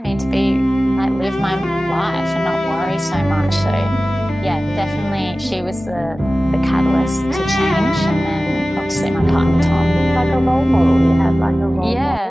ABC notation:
X:1
M:4/4
L:1/8
Q:1/4=79
K:C
V:1 name="Cello"
C3 G F E3 | D E2 D4 z | C3 G E D3 | C D2 C4 z |]
V:2 name="Grand piano" clef=bass
(3[C,,C,] G, C (3G, C E, (3G, E, C (3G, C E, | (3[G,,,G,,] F, A, (3B, A, D, (3F, D, A, (3B, A, D, | (3C,, E, G, (3C G, G,, (3E, G,, G, (3C G, G,, | (3[E,,,E,,] E, G, (3C G, C, (3E,, E, G, (3C G, C, |]